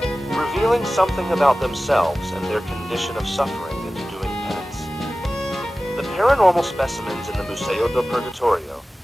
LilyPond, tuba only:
\new Staff \with { instrumentName = "Tuba" } { \clef bass \time 2/4 \key fis \major \tempo 4 = 115 cis,4 cis,4 | fis,4 cis,4 | fis,4 eis,4 | g,4 ais,,4 |
gis,4 dis,4 | cis,4 gis,,4 | cis,4 ais,,4 | gis,,4 dis,4 | }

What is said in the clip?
revealing something about themselves and their condition of suffering and doing penance. The paranormal specimens in the Museo del Purgatorio